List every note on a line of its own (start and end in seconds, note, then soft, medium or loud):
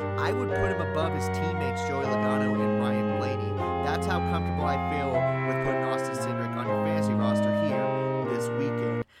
0.00 0.53 G2 medium
0.00 0.48 G2 soft
0.00 0.47 A#3 soft
0.00 0.48 D4 soft
0.00 0.54 D4 medium
0.00 0.24 A#4 medium
0.49 2.05 F#2 medium
0.49 0.99 A#3 soft
0.49 1.00 F#4 soft
0.49 1.02 A#4 medium
0.49 1.04 C#5 medium
0.53 2.02 F#2 medium
1.00 2.01 A#3 soft
1.00 2.02 F#4 soft
1.00 2.06 A#4 medium
1.00 1.53 F#5 medium
1.53 1.59 F#5 medium
1.58 2.04 F5 medium
2.02 3.09 G#2 medium
2.02 3.05 G#2 medium
2.02 2.54 G#3 soft
2.02 2.54 C4 soft
2.02 2.55 D#4 soft
2.02 2.56 G#4 medium
2.02 2.56 D#5 medium
2.54 3.55 C4 soft
2.54 3.56 D#4 soft
2.54 3.55 G#4 soft
2.54 3.58 G#4 medium
2.54 3.33 C5 medium
3.08 3.61 G2 medium
3.08 3.56 G2 soft
3.57 5.16 F2 medium
3.57 5.11 F2 medium
3.57 4.57 G#3 soft
3.57 4.59 C4 medium
3.57 4.59 F4 soft
3.57 4.07 F5 medium
3.62 4.34 G#4 medium
4.11 4.61 G5 medium
4.58 5.10 G#3 soft
4.58 5.10 C4 soft
4.58 5.12 F4 soft
4.58 5.12 F5 medium
4.64 5.11 G#4 medium
5.12 6.17 C3 medium
5.12 6.13 C3 medium
5.12 5.63 C4 soft
5.12 5.64 E4 medium
5.12 5.64 E5 medium
5.64 6.64 C4 soft
5.64 6.66 E4 medium
5.64 6.66 E4 soft
5.64 6.41 C5 medium
6.17 6.70 A#2 medium
6.17 6.65 A#2 medium
6.65 7.73 G#2 medium
6.65 7.68 G#2 medium
6.65 7.67 G#3 soft
6.65 7.68 C4 soft
6.65 7.68 D#4 soft
6.65 7.70 D#4 medium
6.65 7.16 C5 medium
7.19 7.70 D5 medium
7.69 8.25 C3 medium
7.69 8.21 C3 soft
7.69 8.21 G#3 soft
7.69 8.22 C4 soft
7.69 8.21 D#4 soft
7.69 8.23 D#4 medium
7.69 8.22 C5 medium
8.22 9.02 A#2 medium
8.22 9.02 A#2 soft
8.22 9.02 D4 soft
8.22 9.02 D4 medium
8.22 9.02 A#4 medium